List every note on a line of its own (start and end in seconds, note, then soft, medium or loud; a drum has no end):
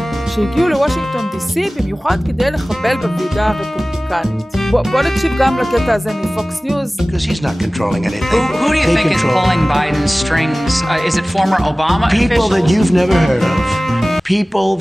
0.00 0.16 D#3 medium
0.00 0.54 A#3 medium
0.12 0.54 C2 medium
0.12 snare medium
0.26 closed hi-hat medium
0.26 high conga medium
0.26 shekere medium
0.42 0.52 C3 medium
0.57 0.72 C3 medium
0.57 0.78 C3 medium
0.57 0.71 A#3 medium
0.57 closed hi-hat soft
0.57 high conga medium
0.57 shekere soft
0.73 snare medium
0.73 high conga medium
0.87 1.02 F2 medium
0.87 0.98 C3 medium
0.87 1.45 C4 medium
0.87 kick medium
0.87 closed hi-hat medium
0.87 shekere medium
1.04 1.24 D#3 medium
1.04 closed hi-hat soft
1.18 muted fingered electric bass stroke soft
1.18 closed hi-hat soft
1.18 shekere soft
1.34 1.63 F2 medium
1.34 high conga medium
1.48 closed hi-hat medium
1.48 shekere medium
1.65 snare medium
1.65 closed hi-hat soft
1.79 1.94 D3 medium
1.79 kick medium
1.79 closed hi-hat soft
1.79 high conga medium
1.79 shekere soft
2.10 2.38 D#2 medium
2.10 2.30 F3 medium
2.10 kick medium
2.10 closed hi-hat medium
2.10 shekere medium
2.25 kick medium
2.25 high conga medium
2.40 2.61 D#3 medium
2.40 kick medium
2.40 closed hi-hat soft
2.40 high conga medium
2.40 shekere soft
2.56 2.98 F2 medium
2.56 kick medium
2.56 snare medium
2.56 closed hi-hat soft
2.70 3.00 C4 medium
2.70 closed hi-hat medium
2.70 high conga medium
2.70 shekere medium
2.87 2.97 C3 medium
2.87 closed hi-hat soft
3.01 3.22 D#3 medium
3.01 3.16 F3 medium
3.01 4.51 D#4 medium
3.01 closed hi-hat soft
3.01 shekere soft
3.17 snare medium
3.17 closed hi-hat soft
3.31 3.47 C2 medium
3.31 3.43 C3 medium
3.31 kick medium
3.31 closed hi-hat medium
3.31 shekere medium
3.48 3.68 D#3 medium
3.48 high conga medium
3.62 muted fingered electric bass stroke soft
3.62 closed hi-hat soft
3.62 shekere soft
3.78 4.07 C2 medium
3.78 snare soft
3.78 high conga medium
3.93 closed hi-hat medium
3.93 shekere medium
4.09 closed hi-hat soft
4.23 4.39 A2 medium
4.23 closed hi-hat soft
4.23 high conga medium
4.23 shekere soft
4.39 closed hi-hat soft
4.54 4.83 A#1 medium
4.54 4.74 G3 medium
4.54 4.70 G4 loud
4.54 kick medium
4.54 closed hi-hat medium
4.54 shekere medium
4.70 kick medium
4.70 closed hi-hat soft
4.84 5.05 D#3 medium
4.84 5.49 G4 medium
4.84 closed hi-hat soft
4.84 high conga medium
4.84 shekere soft
5.00 5.43 C2 medium
5.00 snare medium
5.15 closed hi-hat medium
5.15 high conga medium
5.15 shekere medium
5.32 5.42 C3 medium
5.46 5.61 C3 medium
5.46 5.67 C3 medium
5.46 5.77 F4 medium
5.46 closed hi-hat medium
5.46 high conga medium
5.46 shekere soft
5.62 snare medium
5.62 high conga medium
5.77 5.92 F2 medium
5.77 5.88 C3 medium
5.77 5.91 D#4 medium
5.77 kick medium
5.77 closed hi-hat medium
5.77 shekere medium
5.93 6.14 D#3 medium
5.93 closed hi-hat soft
6.07 6.65 D#4 medium
6.07 muted fingered electric bass stroke soft
6.07 snare soft
6.07 closed hi-hat medium
6.07 shekere soft
6.23 6.52 F2 medium
6.23 high conga medium
6.38 closed hi-hat medium
6.38 shekere medium
6.55 closed hi-hat soft
6.69 6.84 D3 medium
6.69 closed hi-hat soft
6.69 high conga medium
6.69 shekere soft
6.99 7.28 D#2 medium
6.99 7.20 F3 medium
6.99 kick medium
6.99 closed hi-hat medium
6.99 shekere medium
7.15 kick medium
7.30 7.50 D#3 medium
7.30 closed hi-hat soft
7.30 high conga medium
7.30 shekere soft
7.46 7.88 F2 medium
7.46 snare medium
7.46 closed hi-hat soft
7.61 closed hi-hat medium
7.61 high conga medium
7.61 shekere medium
7.76 7.86 C3 medium
7.76 closed hi-hat soft
7.91 8.12 C3 medium
7.91 8.06 F3 medium
7.91 closed hi-hat soft
7.91 high conga medium
7.91 shekere soft
8.07 snare medium
8.07 closed hi-hat soft
8.07 high conga medium
8.21 8.37 C2 medium
8.21 8.32 C3 medium
8.21 8.53 C4 loud
8.21 kick medium
8.21 closed hi-hat medium
8.21 shekere medium
8.37 8.57 D#3 medium
8.37 high conga medium
8.52 9.13 D#4 loud
8.52 muted fingered electric bass stroke soft
8.52 closed hi-hat soft
8.52 shekere soft
8.68 8.97 C2 medium
8.68 high conga medium
8.83 closed hi-hat medium
8.83 shekere medium
9.00 closed hi-hat soft
9.13 9.28 A2 medium
9.13 9.42 C4 medium
9.13 closed hi-hat soft
9.13 high conga medium
9.13 shekere soft
9.31 closed hi-hat soft
9.44 9.73 A#1 medium
9.44 9.64 G3 medium
9.44 9.73 C4 loud
9.44 kick medium
9.44 closed hi-hat medium
9.44 shekere medium
9.61 kick medium
9.61 closed hi-hat soft
9.61 high conga medium
9.74 9.95 D#3 medium
9.74 10.39 G3 medium
9.74 closed hi-hat soft
9.74 high conga medium
9.74 shekere soft
9.90 10.33 C2 medium
9.90 snare medium
10.06 closed hi-hat medium
10.06 high conga medium
10.06 shekere medium
10.21 10.31 C3 medium
10.36 10.56 C3 medium
10.36 10.51 C3 medium
10.36 10.70 A#3 medium
10.36 closed hi-hat soft
10.36 shekere soft
10.53 snare medium
10.66 10.82 F2 medium
10.66 10.77 C3 medium
10.66 11.29 C4 medium
10.66 kick medium
10.66 snare soft
10.66 closed hi-hat medium
10.66 shekere medium
10.83 11.03 D#3 medium
10.83 closed hi-hat soft
10.96 muted fingered electric bass stroke soft
10.96 closed hi-hat soft
10.96 shekere soft
11.12 11.41 F2 medium
11.12 high conga medium
11.28 closed hi-hat medium
11.28 shekere medium
11.44 snare medium
11.44 closed hi-hat soft
11.58 11.73 D3 medium
11.58 kick medium
11.58 closed hi-hat medium
11.58 high conga medium
11.58 shekere soft
11.89 12.18 D#2 medium
11.89 12.09 F3 medium
11.89 kick medium
11.89 closed hi-hat medium
11.89 shekere medium
12.05 kick medium
12.05 high conga medium
12.19 12.40 D#3 medium
12.19 kick medium
12.19 closed hi-hat soft
12.19 high conga loud
12.19 shekere soft
12.36 12.78 F2 medium
12.36 kick medium
12.36 snare medium
12.36 closed hi-hat soft
12.36 low conga loud
12.50 snare soft
12.50 shekere medium
12.66 12.75 C3 medium
12.66 snare medium
12.66 low conga medium
12.80 13.01 C3 medium
12.80 12.96 F3 medium
12.80 snare medium
12.80 low conga medium
12.80 shekere soft
12.97 snare medium
12.97 low conga medium
13.11 13.31 C3 medium
13.11 13.26 C3 medium
13.11 13.26 A#3 medium
13.11 13.27 A#3 medium
13.11 kick medium
13.11 snare soft
13.11 crash medium
13.11 shekere medium
13.27 13.75 D#3 medium
13.27 13.75 G3 medium
13.27 13.75 A#3 medium
13.27 13.76 D4 medium
13.27 closed hi-hat soft
13.27 high conga medium
13.41 13.70 G2 medium
13.41 13.62 F3 medium
13.41 13.99 C4 medium
13.41 14.00 C4 medium
13.41 snare medium
13.41 closed hi-hat soft
13.41 shekere soft
13.57 kick medium
13.57 snare soft
13.57 high conga medium
13.72 13.92 D#3 medium
13.72 closed hi-hat medium
13.72 shekere medium
13.87 14.02 A#2 loud
13.87 snare soft
14.01 14.20 F3 medium
14.01 14.20 D#4 loud
14.01 14.20 D#4 medium
14.01 open hi-hat medium
14.01 high conga medium
14.01 low conga medium
14.01 shekere soft